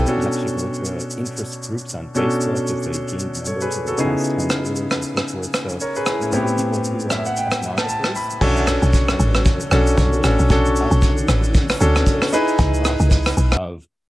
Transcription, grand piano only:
0.06 2.11 B2 medium
0.06 2.11 C#4 medium
0.06 2.12 D4 medium
0.06 2.12 F#4 medium
0.06 2.12 A4 medium
2.15 3.94 B2 medium
2.15 3.94 C#4 medium
2.15 3.94 D4 medium
2.15 3.44 F#4 medium
2.15 3.44 A4 medium
3.47 3.61 A4 medium
3.47 3.60 C#5 medium
3.62 3.86 G#4 medium
3.62 3.86 B4 medium
3.88 4.12 F#4 medium
3.88 4.12 A4 medium
3.98 6.02 C#3 medium
3.98 6.03 B3 medium
3.98 5.52 D#4 medium
3.98 5.52 E4 medium
3.98 5.52 G#4 medium
5.81 5.95 A#4 medium
5.81 5.95 C#5 medium
5.96 6.05 G#4 medium
5.96 6.06 B4 medium
6.07 6.20 E4 medium
6.07 6.21 G#4 medium
6.22 6.47 C#4 medium
6.22 6.32 E4 medium
6.32 8.37 A2 medium
6.32 8.37 B3 medium
6.32 8.37 C4 medium
6.32 8.38 E4 medium
6.32 8.38 G4 medium
7.11 7.25 E5 medium
7.26 7.36 F#5 medium
7.37 7.75 G5 medium
7.79 7.88 A5 medium
7.90 8.14 A5 medium
8.16 8.40 B5 medium
8.41 9.25 C#4 medium
8.41 9.26 D4 medium
8.41 9.26 F#4 medium
8.41 9.26 A4 loud
9.72 10.15 C#4 medium
9.72 10.15 D4 medium
9.72 10.15 F#4 medium
9.72 10.16 A4 medium
10.24 10.46 C#4 medium
10.24 10.46 D4 medium
10.24 10.46 F#4 medium
10.24 10.46 A4 medium
10.50 11.34 C#4 medium
10.50 11.34 D4 medium
10.50 11.35 F#4 medium
10.50 11.35 A4 loud
11.80 12.24 C#4 medium
11.80 12.24 D4 medium
11.80 12.24 F#4 medium
11.80 12.24 A4 loud
12.33 13.17 D#4 medium
12.33 13.17 E4 medium
12.33 13.17 G#4 medium
12.33 13.17 B4 loud

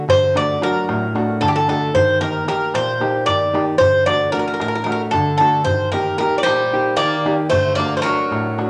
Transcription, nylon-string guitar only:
0.08 0.60 D3 medium
0.35 0.78 A3 soft
0.35 0.61 D4 soft
0.35 0.61 F#4 medium
0.61 1.04 F#3 soft
0.61 1.04 D4 soft
0.61 1.05 F#4 medium
0.89 1.40 A2 medium
1.15 1.57 A3 medium
1.15 1.57 D4 soft
1.15 1.58 F#4 medium
1.41 1.93 D3 medium
1.68 1.89 A3 soft
1.68 1.89 D4 soft
1.68 1.90 F#4 medium
1.94 2.46 D#3 medium
2.21 2.46 A#3 soft
2.21 2.47 D#4 soft
2.21 2.47 G4 medium
2.48 2.90 A#3 soft
2.48 2.90 D#4 soft
2.48 2.91 G4 medium
2.74 3.26 A#2 medium
3.00 3.43 A#3 medium
3.00 3.43 D#4 soft
3.00 3.44 G4 medium
3.27 3.79 D#3 medium
3.53 3.75 A#3 soft
3.53 3.75 D#4 soft
3.53 3.75 G4 medium
3.79 4.31 D3 medium
4.06 4.32 A3 medium
4.06 4.32 D4 soft
4.06 4.33 F#4 medium
4.33 4.76 A3 medium
4.33 4.76 D4 soft
4.33 4.76 F#4 medium
4.61 5.12 A2 medium
4.87 5.29 A3 soft
4.87 5.29 D4 soft
4.87 5.30 F#4 medium
5.14 5.65 D3 medium
5.40 5.61 A3 soft
5.40 5.61 D4 soft
5.40 5.62 F#4 medium
5.68 6.19 D#3 medium
5.93 6.19 A#3 soft
5.93 6.19 D#4 soft
5.93 6.20 G4 medium
6.20 6.62 A#3 soft
6.20 6.62 D#4 soft
6.20 6.63 G4 medium
6.47 6.98 A#2 medium
6.73 7.15 A#3 soft
6.73 7.15 D#4 soft
6.73 7.16 G4 medium
6.99 7.51 D#3 medium
7.25 7.46 A#3 soft
7.25 7.47 D#4 soft
7.25 7.47 G4 medium
7.53 8.04 D3 medium
7.78 8.21 A3 soft
7.78 8.04 D4 soft
7.78 8.04 F#4 medium
8.05 8.47 F#3 soft
8.05 8.47 D4 soft
8.05 8.48 F#4 medium
8.31 8.70 A2 medium
8.58 8.70 A3 soft
8.58 8.70 D4 soft
8.58 8.70 F#4 medium

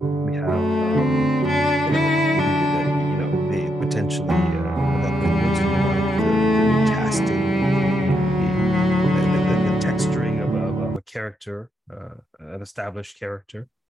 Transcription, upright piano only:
0.00 0.50 G2 soft
0.00 0.49 D3 soft
0.47 1.40 F#2 medium
0.94 1.88 D3 soft
1.42 3.29 F#2 medium
1.89 2.83 D3 soft
2.37 3.31 F#3 soft
2.85 3.79 D3 soft
3.33 4.25 F#3 soft
3.80 4.27 D3 soft
4.29 5.23 E2 medium
4.76 5.70 C#3 soft
5.24 7.10 E2 medium
5.71 6.65 C#3 soft
6.18 7.12 E3 soft
6.66 7.60 C#3 soft
7.14 8.06 E3 soft
7.61 8.08 C#3 soft
8.09 10.96 D2 medium
8.57 9.50 A2 soft
9.04 9.98 D3 soft
9.51 10.46 A2 soft
9.99 10.96 D3 soft
10.47 10.96 A2 soft

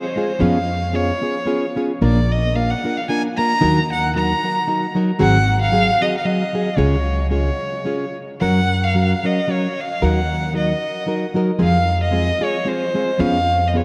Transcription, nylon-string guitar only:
0.16 0.31 G#3 soft
0.16 0.31 C4 soft
0.16 0.31 F4 soft
0.16 0.32 G#4 medium
0.39 0.57 F3 medium
0.39 0.57 B3 medium
0.39 0.58 C#4 medium
0.39 0.58 F4 medium
0.39 0.58 G#4 medium
0.92 1.10 B3 medium
0.92 1.10 C#4 soft
0.92 1.11 F4 medium
0.92 1.11 G#4 medium
1.21 1.37 B3 soft
1.21 1.37 C#4 soft
1.21 1.37 F4 soft
1.21 1.37 G#4 soft
1.46 1.64 B3 soft
1.46 1.65 C#4 medium
1.46 1.65 F4 medium
1.46 1.65 G#4 medium
1.75 1.91 B3 medium
1.75 1.91 C#4 medium
1.75 1.92 F4 medium
1.75 1.92 G#4 medium
2.01 2.19 A#2 medium
2.01 2.19 F3 medium
2.01 2.19 A#3 medium
2.01 2.19 D4 medium
2.01 2.19 F4 medium
2.01 2.20 A#4 medium
2.55 2.73 A#3 medium
2.55 2.73 D4 medium
2.55 2.73 F4 medium
2.55 2.74 A#4 medium
2.84 2.99 A#3 soft
2.84 3.00 D4 soft
2.84 3.00 F4 soft
2.84 3.00 A#4 medium
3.09 3.27 A#3 medium
3.09 3.27 D4 medium
3.09 3.27 F4 medium
3.09 3.27 A#4 medium
3.38 3.53 A#3 soft
3.38 3.53 D4 soft
3.38 3.53 F4 soft
3.38 3.53 A#4 medium
3.61 3.79 D#3 medium
3.61 3.79 F#3 medium
3.61 3.79 D#4 medium
3.61 3.80 F#4 medium
3.61 3.80 A#4 loud
4.15 4.32 F#3 medium
4.15 4.33 D#4 medium
4.15 4.33 F#4 medium
4.15 4.33 A#4 medium
4.43 4.58 F#3 soft
4.43 4.58 D#4 soft
4.43 4.59 F#4 soft
4.43 4.59 A#4 medium
4.67 4.85 F#3 medium
4.67 4.85 D#4 medium
4.67 4.86 F#4 medium
4.67 4.86 A#4 medium
4.95 5.10 F#3 medium
4.95 5.11 D#4 medium
4.95 5.11 F#4 medium
4.95 5.11 A#4 medium
5.19 5.37 G#2 medium
5.19 5.37 D#3 medium
5.19 5.37 F#3 medium
5.19 5.37 C4 loud
5.19 5.37 F#4 loud
5.19 5.38 G#4 medium
5.71 5.89 F#3 medium
5.71 5.89 C4 medium
5.71 5.90 F#4 medium
5.71 5.90 G#4 medium
6.01 6.15 F#3 soft
6.01 6.16 C4 soft
6.01 6.16 F#4 medium
6.01 6.16 G#4 soft
6.25 6.42 F#3 medium
6.25 6.43 C4 medium
6.25 6.43 F#4 soft
6.25 6.43 G#4 medium
6.53 6.68 F#3 medium
6.53 6.69 C4 soft
6.53 6.69 F#4 medium
6.53 6.69 G#4 medium
6.77 6.95 C#3 medium
6.77 6.95 G#3 medium
6.77 6.95 C#4 medium
6.77 6.95 F4 medium
6.77 6.96 G#4 medium
7.30 7.49 G#3 soft
7.30 7.49 C#4 soft
7.30 7.49 F4 medium
7.30 7.49 G#4 medium
7.84 8.04 G#3 medium
7.84 8.04 C#4 medium
7.84 8.04 F4 medium
7.84 8.05 G#4 medium
8.41 8.59 F#3 medium
8.41 8.60 C#4 medium
8.41 8.60 F#4 medium
8.41 8.60 A#4 medium
8.95 9.13 F#3 medium
8.95 9.14 C#4 soft
8.95 9.13 F#4 soft
8.95 9.14 A#4 soft
9.24 9.39 F#3 soft
9.24 9.40 C#4 soft
9.24 9.40 F#4 soft
9.24 9.40 A#4 soft
9.48 9.66 F#3 soft
9.48 9.66 C#4 medium
9.48 9.67 F#4 medium
9.48 9.67 A#4 medium
10.01 10.20 D#3 medium
10.01 10.20 F#3 medium
10.01 10.20 D#4 medium
10.01 10.20 F#4 medium
10.01 10.20 A#4 medium
10.54 10.72 F#3 medium
10.54 10.72 D#4 soft
10.54 10.73 F#4 medium
10.54 10.73 A#4 soft
11.06 11.25 F#3 soft
11.06 11.25 D#4 medium
11.06 11.25 F#4 medium
11.06 11.26 A#4 medium
11.34 11.50 F#3 medium
11.34 11.50 D#4 soft
11.34 11.51 F#4 medium
11.34 11.51 A#4 medium
11.59 11.77 F3 medium
11.59 11.77 G#3 medium
11.59 11.77 C4 medium
11.59 11.77 F4 medium
11.59 11.77 G#4 medium
12.11 12.30 G#3 medium
12.11 12.30 C4 medium
12.11 12.30 F4 medium
12.11 12.31 G#4 medium
12.39 12.56 G#3 soft
12.39 12.56 C4 soft
12.39 12.56 F4 soft
12.39 12.57 G#4 medium
12.65 12.83 G#3 soft
12.65 12.84 C4 medium
12.65 12.84 F4 medium
12.65 12.84 G#4 medium
12.94 13.10 G#3 soft
12.94 13.10 C4 soft
12.94 13.10 F4 soft
12.94 13.10 G#4 medium
13.18 13.37 F3 medium
13.18 13.37 B3 medium
13.18 13.37 C#4 medium
13.18 13.37 F4 medium
13.18 13.37 G#4 medium
13.74 13.85 B3 medium
13.74 13.85 C#4 soft
13.74 13.85 F4 soft
13.74 13.85 G#4 medium

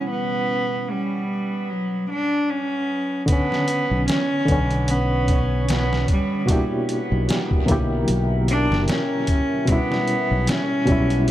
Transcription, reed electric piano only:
3.26 4.43 D3 medium
3.26 4.45 B3 medium
3.32 4.46 C#4 loud
4.45 6.02 D3 loud
4.45 6.04 B3 medium
4.52 6.06 C#4 loud
6.46 7.63 B2 loud
6.46 7.64 A#3 medium
6.46 7.63 F#4 medium
6.50 7.65 D4 medium
6.50 7.66 E4 medium
6.50 7.66 G4 loud
7.66 9.23 B2 loud
7.66 9.25 D3 medium
7.66 9.23 F#3 medium
7.66 9.24 A#3 medium
7.71 9.25 E4 medium
7.71 9.26 G4 loud
9.65 10.83 B2 medium
9.65 10.84 G3 medium
9.70 10.85 C#4 medium
9.70 10.86 E4 loud
10.86 11.31 B2 medium
10.86 11.31 G3 medium
10.86 11.31 C#4 medium
10.92 11.31 E4 loud

